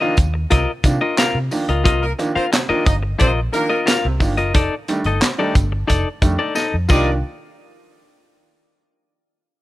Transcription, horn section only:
2.01 2.11 A#3 medium
2.01 2.12 A#4 medium
2.36 2.46 C4 medium
2.36 2.46 C5 medium
2.85 2.96 D#4 medium
2.85 2.96 D#5 medium
3.19 3.30 C4 medium
3.19 3.30 C5 loud
3.53 3.80 A#3 loud
3.53 3.80 A#4 loud
6.90 7.13 A#3 medium
6.90 7.13 G4 medium
6.90 7.14 D5 loud

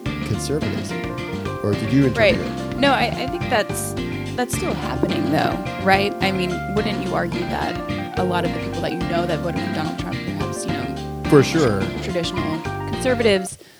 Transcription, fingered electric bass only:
0.06 0.58 D2 medium
0.62 0.87 G2 medium
1.18 muted fingered electric bass stroke soft
1.33 1.45 G2 medium
1.45 1.58 G1 medium
1.60 muted fingered electric bass stroke soft
1.73 1.86 G1 medium
1.89 2.30 D2 medium
2.29 2.95 C2 medium
3.00 3.12 D2 loud
3.28 muted fingered electric bass stroke soft
3.41 3.54 G2 medium
3.55 muted fingered electric bass stroke soft
3.70 3.95 G1 loud
3.97 4.10 A#1 medium
4.11 4.37 G1 loud
4.54 5.05 D2 medium
5.09 5.34 G2 medium
5.65 muted fingered electric bass stroke soft
5.79 5.91 G2 medium
5.93 6.06 G1 medium
6.21 6.34 G1 loud
6.35 6.79 D2 medium
6.77 7.43 C2 medium
7.47 7.59 D2 loud
7.75 muted fingered electric bass stroke soft
7.89 8.02 G2 medium
8.04 muted fingered electric bass stroke soft
8.17 8.42 G1 loud
8.45 8.58 A#1 medium
8.59 8.85 G1 medium
8.87 muted fingered electric bass stroke soft
9.01 9.53 D2 medium
9.57 9.82 G2 medium
10.13 muted fingered electric bass stroke soft
10.28 10.40 G2 medium
10.40 10.54 G1 medium
10.68 10.82 G1 loud
10.84 11.26 D2 medium
11.25 11.91 C2 medium
11.95 12.07 D2 loud
12.24 muted fingered electric bass stroke soft
12.37 12.50 G2 medium
12.50 muted fingered electric bass stroke soft
12.65 12.91 G1 loud
12.93 13.06 A#1 medium
13.07 13.33 G1 medium
13.36 muted fingered electric bass stroke soft

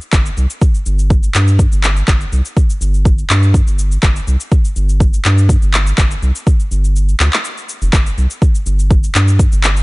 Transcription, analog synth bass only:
0.13 0.30 G1 medium
0.37 0.46 C2 medium
0.86 1.29 G1 loud
1.35 1.66 G2 medium
1.72 2.02 G1 medium
2.08 2.26 G1 loud
2.32 2.41 C2 medium
2.81 3.24 G1 loud
3.30 3.61 G2 loud
3.67 3.97 G1 medium
4.03 4.21 G1 medium
4.27 4.36 C2 medium
4.76 5.20 G1 loud
5.25 5.56 G2 loud
5.62 5.93 G1 medium
5.98 6.16 G1 medium
6.22 6.31 C2 medium
6.71 7.15 G1 loud
7.20 7.29 D2 loud
7.82 7.90 F1 loud
7.93 8.11 G1 medium
8.17 8.27 C2 medium
8.66 9.10 G1 loud
9.15 9.46 G2 medium
9.52 9.82 G1 medium

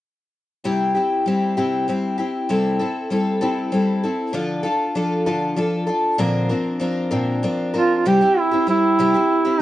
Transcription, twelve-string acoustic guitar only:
0.64 0.95 C3 medium
0.64 0.96 G3 medium
0.64 0.96 C4 medium
0.64 0.95 E4 medium
0.64 0.93 G4 medium
0.95 1.26 C4 soft
0.95 1.26 E4 soft
0.95 1.26 G4 soft
1.26 1.56 G3 soft
1.26 1.57 C4 soft
1.26 1.57 E4 soft
1.26 1.56 G4 medium
1.57 1.89 C3 soft
1.57 1.87 G3 soft
1.57 1.87 C4 soft
1.57 1.88 E4 soft
1.57 1.88 G4 soft
1.88 2.19 G3 soft
1.88 2.19 C4 medium
1.88 2.18 E4 medium
1.88 2.17 G4 medium
2.18 2.49 C4 soft
2.18 2.49 E4 soft
2.18 2.49 G4 soft
2.49 2.80 C3 medium
2.49 2.80 G3 medium
2.49 2.80 C4 medium
2.49 2.79 E4 medium
2.49 2.78 A4 medium
2.79 3.10 C4 soft
2.79 3.11 E4 soft
2.79 3.11 A4 soft
3.10 3.42 G3 soft
3.10 3.41 C4 soft
3.10 3.41 E4 medium
3.10 3.40 A4 medium
3.41 3.73 C3 soft
3.41 3.71 G3 soft
3.41 3.71 C4 soft
3.41 3.73 E4 soft
3.41 3.73 A4 medium
3.72 4.03 G3 soft
3.72 4.04 C4 medium
3.72 4.03 E4 soft
3.72 4.02 A4 soft
4.03 4.34 C4 soft
4.03 4.34 E4 soft
4.03 4.33 A4 soft
4.33 4.65 D3 medium
4.33 4.65 F3 medium
4.33 4.64 D4 medium
4.33 4.63 F4 medium
4.33 4.62 A4 medium
4.63 4.94 D4 soft
4.63 4.95 F4 soft
4.63 4.95 A4 soft
4.95 5.26 F3 soft
4.95 5.25 D4 medium
4.95 5.25 F4 medium
4.95 5.25 A4 medium
5.26 5.59 D3 soft
5.26 5.55 F3 soft
5.26 5.56 D4 soft
5.26 5.56 F4 medium
5.26 5.57 A4 medium
5.56 5.88 F3 medium
5.56 5.88 D4 medium
5.56 5.86 F4 soft
5.56 5.85 A4 medium
5.87 6.18 D4 soft
5.87 6.19 F4 soft
5.87 6.19 A4 soft
6.18 6.50 A#2 medium
6.18 6.50 D3 medium
6.18 6.50 F3 medium
6.18 6.50 C4 medium
6.18 6.49 D4 medium
6.18 6.48 A#4 medium
6.49 6.78 F3 soft
6.49 6.80 C4 soft
6.49 6.80 D4 soft
6.49 6.81 A#4 soft
6.80 7.10 F3 medium
6.80 7.10 C4 medium
6.80 7.10 D4 medium
6.80 7.10 A#4 medium
7.11 7.44 A#2 soft
7.11 7.43 D3 soft
7.11 7.42 F3 soft
7.11 7.43 C4 medium
7.11 7.43 D4 medium
7.11 7.43 A#4 medium
7.43 7.74 F3 medium
7.43 7.74 C4 soft
7.43 7.73 D4 medium
7.43 7.73 A#4 medium
7.74 8.05 F3 soft
7.74 8.05 C4 soft
7.74 8.05 D4 soft
7.74 8.05 A#4 soft
8.05 8.21 C3 medium
8.05 8.21 G3 medium
8.05 8.21 C4 medium
8.05 8.21 E4 medium
8.05 8.20 G4 medium
8.21 8.53 C4 soft
8.21 8.52 E4 soft
8.21 8.50 G4 soft
8.51 8.67 C4 soft
8.51 8.67 E4 soft
8.51 8.67 G4 soft
8.67 8.98 G3 soft
8.67 8.98 C4 soft
8.67 8.98 E4 medium
8.67 8.99 G4 soft
8.99 9.14 C3 medium
8.99 9.14 G3 medium
8.99 9.14 C4 medium
8.99 9.14 E4 medium
8.99 9.13 G4 medium
9.14 9.45 C4 soft
9.14 9.44 E4 soft
9.14 9.44 G4 soft
9.45 9.59 C4 soft
9.45 9.60 E4 soft
9.45 9.60 G4 soft

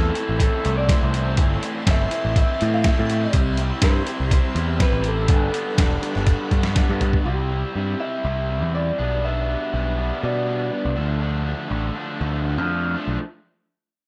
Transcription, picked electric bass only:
0.29 0.47 A1 medium
0.66 0.93 C2 loud
1.03 1.39 C2 loud
1.38 1.56 G1 loud
1.87 2.06 G1 medium
2.25 2.43 A1 medium
2.62 2.89 A2 medium
2.99 3.26 A2 loud
3.34 3.71 C2 loud
3.83 4.01 G2 loud
4.20 4.38 C2 medium
4.55 4.83 E2 medium
4.92 5.31 A1 loud
5.29 5.48 G1 loud
5.79 5.97 E1 loud
6.16 6.34 G1 medium
6.52 6.79 G2 medium
6.89 7.17 G2 loud
7.26 7.63 C2 loud
7.75 7.94 G2 medium
8.25 8.62 C2 loud
8.62 8.90 E2 medium
8.99 9.55 B1 medium
9.74 10.11 B1 medium
10.23 10.69 B2 loud
10.85 10.94 C2 medium
10.97 11.53 D2 medium
11.71 11.89 A1 medium
12.21 12.58 D2 loud
12.58 12.95 F2 medium
13.07 13.16 B1 medium

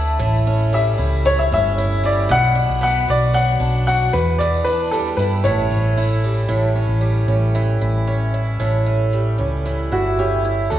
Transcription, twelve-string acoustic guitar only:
0.00 0.20 D3 medium
0.00 0.72 A3 medium
0.00 0.25 D4 medium
0.00 0.98 E4 medium
0.19 2.29 A2 medium
0.47 1.51 C#4 medium
0.73 2.02 G3 medium
0.98 1.77 E4 medium
1.25 2.35 E3 medium
1.52 2.36 C#4 medium
1.78 2.35 E4 medium
2.04 2.35 G3 medium
2.29 4.18 B2 medium
2.55 3.59 D4 medium
2.81 4.18 B3 medium
3.08 3.87 F#4 medium
3.33 4.18 F#3 medium
3.60 4.18 D4 medium
3.88 4.19 F#4 medium
4.13 4.39 E2 medium
4.40 5.45 E2 loud
4.66 5.50 D4 medium
4.93 5.74 G3 medium
5.19 5.97 E4 medium
5.45 6.47 A2 medium
5.71 6.75 C#4 medium
5.98 7.81 E4 medium
6.24 6.78 G3 medium
6.49 8.58 A2 medium
6.75 7.27 C#4 medium
7.01 9.12 G3 medium
7.28 8.07 C#4 soft
7.55 9.64 E3 medium
7.81 8.33 E4 medium
8.07 8.86 C#4 medium
8.34 9.90 E4 medium
8.60 10.71 A2 medium
8.86 9.38 C#4 medium
9.13 10.76 G3 medium
9.38 10.18 C#4 soft
9.65 10.71 E3 medium
9.92 10.43 E4 medium
10.19 10.79 C#4 medium
10.45 10.71 E4 medium
10.71 10.79 D3 medium
10.71 10.79 F#4 medium

